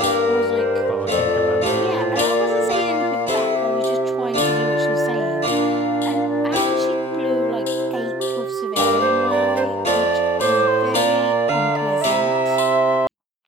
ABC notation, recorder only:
X:1
M:4/4
L:1/8
Q:1/4=110
K:Cmix
V:1 name="Recorder"
B2 c B A2 G F | B A G F A G G2 | F4 D4 | E2 E3 F G2 |
B c d c d2 c2 | d2 f d e4 |]